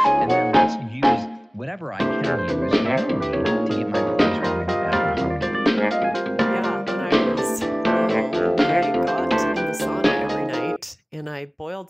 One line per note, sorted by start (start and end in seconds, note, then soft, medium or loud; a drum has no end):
0.04 0.29 C#2 medium
0.04 0.22 F3 medium
0.04 0.22 A#3 medium
0.04 0.22 D#4 medium
0.04 0.22 G#4 medium
0.04 0.22 C#5 medium
0.04 0.27 G#5 loud
0.04 closed hi-hat medium
0.19 low conga medium
0.27 0.39 F#2 medium
0.27 0.54 F3 medium
0.27 0.54 A#3 medium
0.27 0.52 D#4 medium
0.27 0.55 G#4 medium
0.27 0.55 C#5 medium
0.27 0.51 F#5 medium
0.27 closed hi-hat medium
0.44 low conga soft
0.53 0.63 F2 loud
0.53 0.62 C4 medium
0.53 0.62 D#4 loud
0.53 0.61 F4 medium
0.53 0.62 G#5 medium
0.53 kick medium
0.53 snare medium
0.53 high conga loud
1.03 1.12 F2 medium
1.03 1.11 C4 loud
1.03 1.11 D#4 medium
1.03 1.11 F4 medium
1.03 1.11 G#5 medium
1.03 kick medium
1.03 snare medium
1.03 high conga medium
1.99 2.10 C2 medium
1.99 2.19 E3 medium
1.99 2.19 A3 medium
1.99 2.20 D4 medium
1.99 2.20 G4 medium
1.99 2.20 C5 medium
1.99 kick loud
1.99 closed hi-hat medium
1.99 high conga medium
2.12 low conga medium
2.24 2.34 E2 medium
2.24 2.41 E3 medium
2.24 2.41 A3 medium
2.24 2.42 D4 medium
2.24 2.42 G4 medium
2.24 2.37 C5 medium
2.24 closed hi-hat medium
2.39 2.50 C5 medium
2.48 2.86 C2 medium
2.48 2.82 E3 medium
2.48 2.82 A3 medium
2.48 2.82 D4 medium
2.48 2.83 G4 medium
2.48 2.83 B4 medium
2.48 closed hi-hat medium
2.61 2.73 C5 medium
2.61 low conga medium
2.71 2.84 D5 medium
2.71 snare loud
2.71 closed hi-hat medium
2.71 high conga medium
2.71 low conga soft
2.85 2.95 C3 medium
2.85 2.98 E5 medium
2.97 3.14 E3 medium
2.97 3.14 A3 medium
2.97 3.14 D4 medium
2.97 3.07 G4 medium
2.97 3.14 C5 medium
2.97 3.10 D5 medium
2.97 closed hi-hat medium
3.08 3.19 C2 medium
3.08 3.20 G4 soft
3.08 low conga medium
3.20 3.46 E3 medium
3.20 3.46 A3 medium
3.20 3.46 D4 medium
3.20 3.46 G4 medium
3.20 3.33 B4 medium
3.20 closed hi-hat medium
3.33 3.43 C2 medium
3.33 3.44 C#5 medium
3.44 3.70 A#1 loud
3.44 3.65 F3 medium
3.44 3.65 A#3 medium
3.44 3.65 D#4 medium
3.44 3.65 G#4 medium
3.44 3.65 C#5 medium
3.44 kick loud
3.44 closed hi-hat medium
3.44 high conga loud
3.69 3.80 G#1 medium
3.69 3.87 F3 medium
3.69 3.87 A#3 medium
3.69 3.87 D#4 medium
3.69 3.87 G#4 medium
3.69 3.87 A#4 medium
3.69 closed hi-hat medium
3.93 4.14 A#1 medium
3.93 4.18 F3 medium
3.93 4.19 A#3 medium
3.93 4.19 D#4 medium
3.93 4.19 G#4 medium
3.93 4.19 C#5 medium
3.93 closed hi-hat medium
4.07 low conga medium
4.19 4.29 D#2 loud
4.19 4.39 G3 medium
4.19 4.39 C4 medium
4.19 4.39 F4 medium
4.19 4.39 A#4 medium
4.19 4.39 D#5 loud
4.19 snare loud
4.19 closed hi-hat medium
4.19 high conga medium
4.19 low conga soft
4.31 4.51 D#2 medium
4.42 4.60 G3 medium
4.42 4.60 C4 medium
4.42 4.60 F4 medium
4.42 4.60 A#4 medium
4.42 4.60 D#5 medium
4.42 closed hi-hat medium
4.55 low conga medium
4.68 4.91 G3 medium
4.68 4.91 C4 medium
4.68 4.91 F4 medium
4.68 4.91 A#4 medium
4.68 4.93 D#5 medium
4.68 closed hi-hat medium
4.92 5.02 G#1 loud
4.92 5.12 G3 medium
4.92 5.12 C4 medium
4.92 5.12 F4 medium
4.92 5.12 A#4 medium
4.92 5.12 D5 medium
4.92 kick loud
4.92 closed hi-hat medium
4.92 high conga medium
5.05 low conga medium
5.17 5.26 C2 medium
5.17 5.34 G3 medium
5.17 5.34 C4 medium
5.17 5.34 F4 medium
5.17 5.34 A#4 medium
5.17 5.34 F5 medium
5.17 closed hi-hat medium
5.30 5.42 D5 medium
5.30 muted fretless electric bass stroke soft
5.41 5.79 G#1 medium
5.41 5.75 G3 medium
5.41 5.75 C4 medium
5.41 5.75 F4 medium
5.41 5.75 A#4 medium
5.41 5.53 C5 medium
5.41 5.53 D5 medium
5.41 closed hi-hat medium
5.53 5.66 D5 medium
5.53 low conga medium
5.66 5.74 C5 medium
5.66 snare loud
5.66 closed hi-hat medium
5.66 high conga medium
5.66 low conga soft
5.77 5.87 G#2 medium
5.77 5.83 A#4 medium
5.84 5.91 D5 medium
5.91 6.07 G3 medium
5.91 6.07 C4 medium
5.91 6.07 F4 medium
5.91 6.07 A#4 medium
5.91 6.03 D#5 medium
5.91 6.07 F5 medium
5.91 closed hi-hat medium
6.02 6.11 G#1 medium
6.02 6.11 G#5 medium
6.02 low conga medium
6.14 6.37 G3 medium
6.14 6.38 C4 medium
6.14 6.38 F4 medium
6.14 6.38 A#4 medium
6.14 6.39 C5 medium
6.14 closed hi-hat medium
6.26 6.36 G#1 medium
6.38 6.63 G1 loud
6.38 6.58 G3 medium
6.38 6.58 C4 medium
6.38 6.58 F4 medium
6.38 6.58 A#4 medium
6.38 6.58 D5 medium
6.38 kick loud
6.38 closed hi-hat medium
6.38 high conga loud
6.38 low conga soft
6.51 low conga medium
6.63 6.73 F1 medium
6.63 6.80 G3 medium
6.63 6.80 C4 medium
6.63 6.80 F4 medium
6.63 6.80 A#4 medium
6.63 6.81 D5 medium
6.63 closed hi-hat medium
6.76 low conga soft
6.86 7.06 G1 medium
6.86 7.12 G3 medium
6.86 7.12 C4 medium
6.86 7.12 F4 medium
6.86 7.12 A#4 medium
6.86 7.12 D5 medium
6.86 closed hi-hat medium
7.00 low conga medium
7.10 7.21 C2 medium
7.10 7.31 E3 medium
7.10 7.31 A3 medium
7.10 7.31 D4 medium
7.10 7.32 G4 medium
7.10 7.32 C5 medium
7.10 snare loud
7.10 closed hi-hat medium
7.10 high conga loud
7.10 low conga soft
7.23 7.43 C2 medium
7.23 high conga medium
7.36 7.53 E3 medium
7.36 7.54 A3 medium
7.36 7.54 D4 medium
7.36 7.54 G4 medium
7.36 7.54 D5 medium
7.36 closed hi-hat medium
7.36 high conga medium
7.48 high conga medium
7.61 7.84 E3 medium
7.61 7.84 A3 medium
7.61 7.85 D4 medium
7.61 7.85 G4 medium
7.61 7.86 D5 medium
7.61 closed hi-hat medium
7.61 low conga medium
7.72 low conga medium
7.85 7.95 F2 loud
7.85 8.05 E3 medium
7.85 8.05 A3 medium
7.85 8.05 D4 medium
7.85 8.05 G4 medium
7.85 8.05 C5 loud
7.85 kick loud
7.85 closed hi-hat medium
7.85 high conga loud
7.96 low conga medium
8.09 8.19 A2 medium
8.09 8.26 E3 medium
8.09 8.26 A3 medium
8.09 8.26 D4 medium
8.09 8.27 G4 medium
8.09 8.27 C5 medium
8.09 8.55 E5 medium
8.09 closed hi-hat medium
8.21 muted fretless electric bass stroke soft
8.33 8.70 F2 medium
8.33 8.68 E3 medium
8.33 8.68 A3 medium
8.33 8.68 D4 medium
8.33 8.68 G4 medium
8.33 8.68 A4 medium
8.33 closed hi-hat medium
8.46 low conga medium
8.58 9.28 F5 medium
8.58 snare loud
8.58 closed hi-hat medium
8.58 high conga loud
8.58 low conga soft
8.69 8.79 F3 medium
8.81 8.99 E3 medium
8.81 8.99 A3 medium
8.81 8.99 D4 medium
8.81 8.99 G4 medium
8.81 8.99 A4 medium
8.81 closed hi-hat medium
8.94 9.04 F2 medium
8.94 low conga medium
9.06 9.30 E3 medium
9.06 9.30 A3 medium
9.06 9.31 D4 medium
9.06 9.30 G4 medium
9.06 9.31 C5 medium
9.06 closed hi-hat medium
9.18 9.28 F2 medium
9.31 9.54 D2 loud
9.31 9.51 E3 medium
9.31 9.51 A3 medium
9.31 9.51 D4 medium
9.31 9.51 G4 medium
9.31 9.51 C5 medium
9.31 kick loud
9.31 closed hi-hat medium
9.31 high conga loud
9.43 low conga medium
9.54 9.64 C2 medium
9.54 9.73 E3 medium
9.54 9.73 A3 medium
9.54 9.73 D4 medium
9.54 9.73 G4 medium
9.54 9.73 B4 medium
9.54 10.01 G5 medium
9.54 closed hi-hat medium
9.79 9.99 D2 medium
9.79 10.05 E3 medium
9.79 10.05 A3 medium
9.79 10.05 D4 medium
9.79 10.05 G4 medium
9.79 10.05 C5 medium
9.79 closed hi-hat medium
9.92 low conga medium
10.04 10.14 C#2 medium
10.04 10.23 F3 medium
10.04 10.24 A#3 medium
10.04 10.24 D#4 medium
10.04 10.24 G#4 medium
10.04 10.24 C#5 medium
10.04 10.74 G#5 loud
10.04 snare loud
10.04 closed hi-hat medium
10.04 high conga medium
10.04 low conga soft
10.16 10.36 C#2 medium
10.28 10.45 F3 medium
10.28 10.46 A#3 medium
10.28 10.46 D#4 medium
10.28 10.46 G#4 medium
10.28 10.46 D#5 medium
10.28 closed hi-hat medium
10.41 low conga medium
10.53 10.76 F3 medium
10.53 10.76 A#3 medium
10.53 10.76 D#4 medium
10.53 10.76 G#4 medium
10.53 10.76 A#4 medium
10.53 closed hi-hat medium